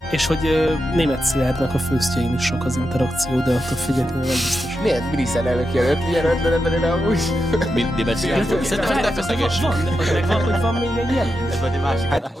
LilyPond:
<<
  \new Staff \with { instrumentName = "Pipe organ" } { \time 3/4 \key f \minor \tempo 4 = 118 << { g''16 bes''16 g''16 bes''16 f''16 aes''16 f''16 aes''16 e''16 g''16 e''16 g''16 | f''16 aes''16 f''16 aes''16 f''16 aes''16 f'16 ees'16 f'16 c''16 f''16 aes''16 | f''16 aes''16 f''16 aes''16 f''16 aes''16 f'16 ees'16 f'16 c''16 f''16 aes''16 | g''16 bes''16 g''16 bes''16 g''16 bes''16 g'16 f'16 g'16 des''16 g''16 bes''16 |
g''16 bes''16 g''16 bes''16 g''16 bes''16 g'16 f'16 g'16 c''16 g''16 bes''16 | e''16 g''16 e''16 g''16 e''16 g''16 e'16 des'16 e'16 c''16 e''16 g''16 | f''16 aes''16 f''16 aes''16 f''16 aes''16 f'16 ees'16 f'16 c''16 f''16 aes''16 | g''16 bes''16 g''16 bes''16 g''16 bes''16 g'16 f'16 g'16 des''16 g''16 bes''16 | } \\ { e,4 c,4 c,4 | f,2. | f,16 c'16 r8. c'16 r8. c'16 r8 | f,16 des'16 r8. des'16 r8. des'16 r8 |
e,16 c'16 r8. c'16 r8. c'16 r8 | c,16 c'16 r8. c'16 r8. c'16 r8 | f,16 c'16 r8. c'16 r8. c'16 r8 | f,16 bes16 r8. bes16 r8. bes16 r8 | } >> }
  \new Staff \with { instrumentName = "Pipe organ" } { \clef bass \time 3/4 \key f \minor e,,4 c,,4 c,,4 | f,,2. | f,,2. | f,,2. |
e,,2. | c,,2. | f,,2. | f,,2. | }
>>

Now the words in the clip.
És hogy német Szilárdnak a főztjein is sok az interakció, de attól függetlenül nem biztos. Milyen miniszterelnök jelölt, jelölt lenne belőle amúgy? Német Szilárd de van, feszeges. van, hogy van még egy jelölt. Ez volt egy másik Hát, adás.